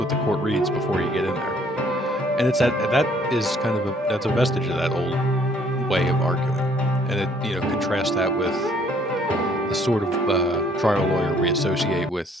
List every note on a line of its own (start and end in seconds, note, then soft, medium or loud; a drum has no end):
0.10 0.43 D3 medium
0.10 0.43 A3 loud
0.10 0.54 F4 medium
0.10 frame drum medium
0.51 0.68 D3 medium
0.51 0.68 A3 medium
0.51 0.93 G4 medium
0.51 frame drum medium
0.72 0.89 D3 medium
0.72 0.90 A3 medium
0.92 1.27 G3 medium
0.92 1.27 D4 loud
0.92 1.29 G4 loud
0.92 frame drum medium
1.28 1.38 C5 medium
1.36 1.52 G3 medium
1.36 1.52 D4 medium
1.36 1.78 A#4 medium
1.36 frame drum soft
1.56 1.73 G3 medium
1.56 1.73 D4 medium
1.77 2.11 G3 medium
1.77 2.11 D4 loud
1.77 2.21 C5 loud
1.77 frame drum medium
2.19 2.53 G3 medium
2.19 2.53 D4 medium
2.19 2.63 D5 medium
2.41 frame drum soft
2.60 2.95 G3 loud
2.60 2.95 D4 loud
2.60 3.04 C5 loud
2.60 frame drum medium
3.03 3.20 G3 medium
3.03 3.20 D4 medium
3.03 3.47 A#4 medium
3.24 3.41 G3 medium
3.24 3.41 D4 medium
3.24 frame drum soft
3.45 3.78 G3 medium
3.45 3.79 D4 loud
3.45 3.89 C5 medium
3.45 frame drum soft
3.87 4.03 G3 medium
3.87 4.04 D4 medium
3.87 4.30 D5 medium
4.07 4.24 G3 medium
4.07 4.24 D4 medium
4.28 4.62 C3 medium
4.28 4.62 G3 loud
4.28 7.21 G4 medium
4.28 frame drum medium
4.70 4.87 C3 medium
4.70 4.87 G3 medium
4.70 frame drum soft
4.91 5.08 C3 medium
4.91 5.08 G3 medium
5.12 5.45 C3 medium
5.12 5.46 G3 loud
5.12 frame drum soft
5.54 5.87 C3 medium
5.54 5.88 G3 medium
5.75 frame drum soft
5.95 6.29 C3 loud
5.95 6.29 G3 loud
5.95 frame drum medium
6.37 6.54 C3 medium
6.37 6.54 G3 medium
6.58 6.75 C3 medium
6.58 6.75 G3 medium
6.58 frame drum soft
6.78 7.12 C3 loud
6.78 7.13 G3 loud
6.78 frame drum soft
7.20 7.37 C3 medium
7.20 7.37 G3 medium
7.20 frame drum soft
7.40 7.58 C3 medium
7.40 7.58 G3 medium
7.61 7.96 G3 medium
7.61 7.95 D4 loud
7.61 frame drum medium
7.65 8.08 D4 medium
8.04 8.21 G3 medium
8.04 8.21 D4 medium
8.04 8.49 F4 medium
8.26 8.42 G3 medium
8.26 8.42 D4 medium
8.46 8.80 G3 medium
8.46 8.80 D4 loud
8.46 8.69 G4 loud
8.46 frame drum medium
8.68 8.90 A#4 loud
8.88 9.05 G3 medium
8.88 9.05 D4 medium
8.88 9.09 C5 loud
8.88 frame drum soft
9.09 9.26 G3 medium
9.09 9.26 D4 medium
9.09 9.32 A#4 loud
9.30 9.64 G3 loud
9.30 9.64 D4 loud
9.30 9.94 G4 loud
9.30 frame drum medium
9.71 9.88 G3 medium
9.71 9.88 D4 medium
9.71 frame drum soft
9.92 10.09 G3 medium
9.92 10.09 D4 medium
9.92 10.56 F4 loud
10.12 10.47 G3 loud
10.12 10.47 D4 loud
10.12 frame drum medium
10.54 10.71 G3 medium
10.54 10.71 D4 medium
10.54 10.94 G4 medium
10.54 frame drum soft
10.74 10.92 G3 medium
10.74 10.92 D4 medium
10.94 11.29 D3 medium
10.94 11.30 A3 loud
10.94 11.39 G4 loud
10.94 frame drum medium
11.37 11.54 D3 medium
11.37 11.54 A3 medium
11.37 11.59 F4 medium
11.58 11.75 D3 medium
11.58 11.75 A3 medium
11.58 12.09 D4 medium
11.79 12.09 D3 loud
11.79 12.09 A3 loud
11.79 frame drum medium